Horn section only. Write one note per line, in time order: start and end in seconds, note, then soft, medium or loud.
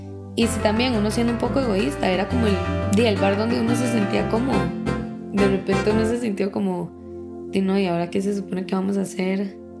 0.42 0.58 C4 medium
0.42 0.58 A4 medium
0.42 0.58 C5 medium
0.60 0.91 A3 medium
0.60 0.91 F4 medium
0.60 0.91 A4 medium
0.93 1.01 F3 medium
0.93 1.02 D4 medium
0.93 1.01 F4 medium
1.11 1.43 E3 medium
1.11 1.43 C4 medium
1.11 1.43 E4 medium
1.45 1.77 F3 medium
1.45 1.77 C4 medium
1.45 1.77 F4 medium
1.79 2.27 G3 medium
1.79 2.27 D4 medium
1.79 2.27 G4 medium
2.31 2.95 G3 loud
2.31 2.95 E4 medium
2.31 2.95 G4 loud
3.17 3.32 D4 medium
3.17 3.32 A#4 medium
3.17 3.32 D5 loud
3.34 3.68 A#3 medium
3.34 3.67 G4 medium
3.34 3.68 A#4 medium
3.68 4.32 G3 loud
3.68 4.32 E4 medium
3.68 4.32 G4 loud
4.36 4.53 F3 medium
4.36 4.53 D4 medium
4.36 4.53 F4 medium
4.52 4.61 C4 medium
4.52 4.61 G4 medium
4.52 4.61 A#4 medium
4.52 4.61 C5 medium
4.86 4.95 C4 medium
4.86 4.95 G4 medium
4.86 4.95 A#4 medium
4.86 4.95 C5 medium
5.37 5.46 C4 medium
5.37 5.46 G4 medium
5.37 5.46 A#4 medium
5.37 5.46 C5 medium
5.72 5.80 C4 medium
5.72 5.81 G4 loud
5.72 5.80 A#4 loud
5.72 5.80 C5 medium
5.88 6.05 A3 medium
5.88 6.05 A4 medium